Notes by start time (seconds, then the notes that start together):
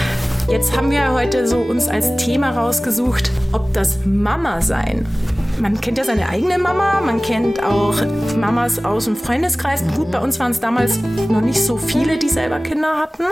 Already playing: B1 E2 G3
0.48 D4 B4
0.73 G3 A#4
0.98 A4
1.24 D4 G4
1.51 E2 E4
1.77 D4
2.03 B3
2.28 E3 D4
2.81 G3
3.06 B1 B2
3.83 E3
4.61 A1 A2
5.38 E3 C4
5.91 E4
6.03 G4
6.16 E2
6.68 G3 A4
6.93 E3 A4
7.18 A4
7.44 C4 G4
7.69 A1 A2 E4
7.97 D4
8.22 A3
8.46 E3 E4
8.98 C4
9.23 E2
9.75 G3
10.00 E3
10.78 A1 A2 G4
10.90 A4
11.03 E4
11.17 G4
11.30 A4
11.43 E4
11.54 E3 G4
11.70 A4
11.82 E4
11.94 E4
12.31 E2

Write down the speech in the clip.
Jetzt haben wir heute so uns als Thema rausgesucht, ob das Mama sein. Man kennt ja seine eigene Mama, man kennt auch Mamas aus dem Freundeskreis. Mhm. Gut, bei uns waren es damals noch nicht so viele, die selber Kinder hatten.